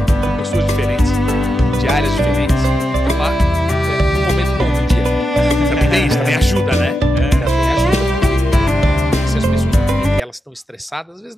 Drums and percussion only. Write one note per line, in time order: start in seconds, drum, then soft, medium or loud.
0.08 kick medium
0.08 shaker medium
0.23 shaker soft
0.54 shaker soft
0.69 cross-stick medium
0.69 shaker medium
0.83 shaker soft
0.99 kick medium
0.99 shaker soft
1.14 shaker soft
1.29 shaker medium
1.43 shaker soft
1.59 kick medium
1.74 shaker soft
1.89 cross-stick medium
1.89 shaker medium
2.05 shaker soft
2.34 shaker soft
2.49 kick medium
2.49 shaker medium
2.65 cross-stick soft
2.65 shaker soft
2.80 shaker soft
2.95 shaker soft
3.09 cross-stick loud
3.09 shaker medium
3.24 shaker soft
3.40 kick medium
3.40 shaker medium
3.54 shaker soft
3.69 shaker medium
3.84 shaker soft
4.00 kick medium
4.15 shaker soft
4.29 cross-stick medium
4.29 shaker medium
4.45 shaker soft
4.75 shaker soft
4.90 kick medium
4.90 shaker medium
5.05 cross-stick soft
5.05 shaker soft
5.36 shaker soft
5.50 cross-stick loud
5.50 shaker medium
5.65 shaker soft
5.81 kick medium
5.81 shaker medium
5.96 shaker soft
6.11 shaker medium
6.25 shaker medium
6.41 kick medium
6.41 shaker medium
6.56 shaker soft
6.72 snare medium
7.02 mid tom medium
7.17 floor tom medium
7.32 kick loud
7.32 shaker medium
7.47 snare soft
7.47 shaker medium
7.63 shaker medium
7.79 shaker soft
7.93 snare loud
7.93 shaker medium
8.07 shaker soft
8.23 kick medium
8.23 shaker medium
8.38 shaker soft
8.53 kick medium
8.53 shaker medium
8.68 shaker medium
8.83 kick medium
8.98 shaker soft
9.13 snare loud
9.13 shaker medium
9.29 shaker medium
9.43 shaker soft
9.58 shaker soft
9.73 kick loud
9.73 shaker medium
9.88 shaker medium
10.03 shaker soft